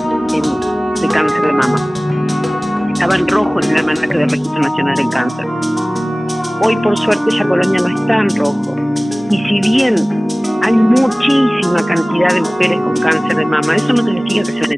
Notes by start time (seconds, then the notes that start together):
Already playing: G#3 D#4 F#4 A#4
0.09 D2 A#3 B3 D#4 A#4
0.13 F#4
0.29 G#3, open hi-hat, shaker
0.44 F#4, kick, open hi-hat, shaker
0.62 G#4, open hi-hat, shaker
0.95 A#1 G#3, shaker
1.10 G#3 G#4, kick, snare, open hi-hat, shaker
1.28 open hi-hat, shaker
1.43 D#4, darbuka tek
1.61 A#3, open hi-hat, darbuka ka, darbuka dum, shaker
1.76 A#1 D3 F#4 G#4 A#4, kick, open hi-hat, darbuka ka, shaker
1.95 G#3, open hi-hat, darbuka tek, darbuka dum, shaker
2.10 G#3 B3 D4 F#4, darbuka tek, darbuka dum
2.29 F#4, open hi-hat, darbuka tek, shaker
2.44 kick, snare, open hi-hat, shaker
2.62 G#3, open hi-hat, shaker
2.75 D2 G#3 B3 D4, darbuka ka
2.79 F#4
2.95 open hi-hat, shaker
3.10 D4, kick, open hi-hat, darbuka ka, shaker
3.29 A#3, open hi-hat, shaker
3.44 F1 F4, darbuka ka
3.61 G#3 B3 D4 F#4, snare, open hi-hat, shaker
3.77 kick, snare, open hi-hat, shaker
3.95 G#1, open hi-hat, shaker
4.10 A#1 B3, darbuka ka, darbuka dum
4.28 G#4, open hi-hat, shaker
4.43 A#2 D#3 F#3 A#3 D#4 A#4 D5, shaker
4.62 F#5, shaker
4.76 A#2 F#3 A#3 D#4 F#4
4.95 A#3, shaker
5.10 A#3 F#4, shaker
5.29 shaker
5.42 A#2 F#3 A#3 D#4 F4 A#4
5.46 A#4
5.62 D#4, shaker
5.77 F#4 A#5, shaker
5.95 A#3, shaker
6.29 F#5, shaker
6.43 F4, shaker
6.62 A#3, shaker
6.77 A#3
6.95 D#4, shaker
7.10 D3 G#3 D4, shaker
7.29 A#3, shaker
7.43 A#2 G#3 B3 D4 F#4 G#4
7.62 G#3, shaker
7.78 shaker
7.95 F#4, shaker
8.09 A#2 G#3 B3 D4
8.14 F#4
8.29 G#3, shaker
8.44 G#3, shaker
8.63 shaker
8.77 D4
8.96 A#3, shaker
9.11 G#4, shaker
9.30 G#3, shaker
9.63 F#4, shaker
9.77 D#3 G#4 A#4, shaker
9.96 G#3, shaker
10.10 G#3 A#3 B3 D#4 F#4
10.30 shaker
10.44 D#4 F#4, shaker
10.63 A#3, shaker
10.75 A#3 B3 D#4 A#4
10.79 F#3
10.96 G#3, shaker
11.11 G#4, shaker
11.29 G#4, shaker
11.62 G#3 F4, shaker
11.77 G#3, shaker
11.96 shaker
12.10 D#4
12.29 A#3, shaker
12.44 D3 F#4 G#4, shaker
12.63 G#3, shaker
12.76 A#2 G#3 B3 D4 F#4
12.96 F#4, shaker
13.11 shaker
13.29 G#3, shaker
13.44 G#3
13.63 shaker
13.77 D4, shaker
13.96 A#3, shaker
14.11 A#3
14.29 F4, shaker
14.45 shaker
14.63 shaker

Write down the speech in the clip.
en, de cáncer de mama. Estaba en rojo en el almanaque del Registro Nacional del Cáncer. Hoy, por suerte, ya Colonia no está en rojo. Y si bien hay muchísima cantidad de mujeres con cáncer de mama, eso no significa que sea una